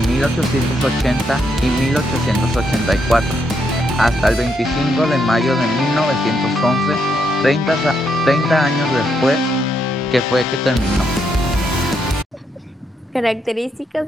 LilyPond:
<<
  \new Staff \with { instrumentName = "Lead electric guitar" } { \time 4/4 \key e \phrygian \tempo 4 = 157 e'8 r2 g''8 a''8 b''8~ | b''4 a''8 b''8 a''8 g''4.~ | g''8 r8 g''16 a''16 e''16 g''16 a''16 e''16 g''16 a''16 e''8 f''8 | c'4 f'4 e'8 e'8 d'8 d'8~ |
d'4 g'4 g'4. r8 | a'4 g'4 e'4 d'8 c'8~ | c'4 r2. | c'8 e'8 f'4 e'8 e'8 d'8 d'8 | }
  \new Staff \with { instrumentName = "Distorted electric guitar" } { \clef bass \time 4/4 \key e \phrygian <e, b,>8 <e, b,>8 <e, b,>8 <e, b,>8 <d a d'>8 <d a>8 <d a d'>8 <d a>8 | <e, b, e>8 <e, b,>8 <e, b,>8 <e, b,>8 <e, b,>8 <e, b,>8 <e, b,>8 <e, b,>8 | <e, b,>8 <e, b,>8 <e, b,>8 <e, b,>8 <e, b,>8 <e, b,>8 r4 | r1 |
r1 | r1 | r1 | <f, c f>2~ <f, c f>8 <f, c f>8 <f, c f>8 <g, d g>8 | }
  \new Staff \with { instrumentName = "Distorted electric guitar" } { \clef bass \time 4/4 \key e \phrygian <e, b, e>4 <e, b, e>8 <e, b, e>8 <d a d'>4 <d a d'>8 <d a d'>8 | <e, b, e>4 <e, b, e>8 <e, b, e>8 <e, b, e>4 <e, b, e>8 <e, b, e>8 | <e, b, e>4 <e, b, e>8 <e, b, e>8 <e, b, e>4 r4 | r1 |
r1 | r1 | r1 | <f, c f>2 <f, c f>4. <g, d g>8 | }
  \new Staff \with { instrumentName = "Overdriven electric guitar" } { \clef bass \time 4/4 \key e \phrygian <e, b,>8 <e, b,>8 <e, b,>8 <e, b,>8 <d a d'>8 <d a>8 <d a d'>8 <d a>8 | <e, b, e>8 <e, b,>8 <e, b,>8 <e, b,>8 <e, b,>8 <e, b,>8 <e, b,>8 <e, b,>8 | <e, b,>8 <e, b,>8 <e, b,>8 <e, b,>8 <e, b,>8 <e, b,>8 r4 | <f, c f>2~ <f, c f>8 <f, c f>8 <f, c f>8 <g, d g>8~ |
<g, d g>2 <g, d g>8 <g, d g>4 r8 | <e, b, e>2~ <e, b, e>8 <e, b, e>8 <e, b, e>4 | <c g c'>2~ <c g c'>8 <c g c'>8 <c g c'>4 | <f, c f>2~ <f, c f>8 <f, c f>8 <f, c f>8 <g, d g>8 | }
  \new Staff \with { instrumentName = "Picked electric bass" } { \clef bass \time 4/4 \key e \phrygian e,,8 e,,8 e,,8 c,8 d,8 d,8 d,8 d8 | e,,8 e,,8 e,,8 e,,8 e,,8 e,,8 e,,8 e,,8 | e,,8 e,,8 e,,8 e,,8 e,,8 e,,8 r4 | r1 |
r1 | r1 | r1 | f,,8 d,8 f,,8 f,,8 c,8 f,,8 a,,8 g,,8 | }
  \new DrumStaff \with { instrumentName = "Drums" } \drummode { \time 4/4 <cymc bd>8 cymc8 <cymc sn>8 cymc8 cymc8 <cymc bd>8 <cymc sn>8 <cymc bd>8 | <cymc bd>8 cymc8 <cymc sn>8 cymc8 cymc8 <cymc bd>8 <cymc sn>8 <cymc bd>8 | <cymc bd>8 cymc8 <cymc sn>8 cymc8 cymc8 <cymc bd>8 <cymc bd>4 | r4 r4 r4 r4 |
r4 r4 r4 r4 | r4 r4 r4 r4 | r4 r4 r4 r4 | <cymc bd>8 <hho bd>8 <hho sn>8 <hho bd>8 <hho bd>8 hho16 sn16 sn8 <cymc bd>8 | }
>>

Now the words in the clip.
1880 y 1884, hasta el 25 de mayo de 1911, 30, 30 años después, que fue que terminó. Características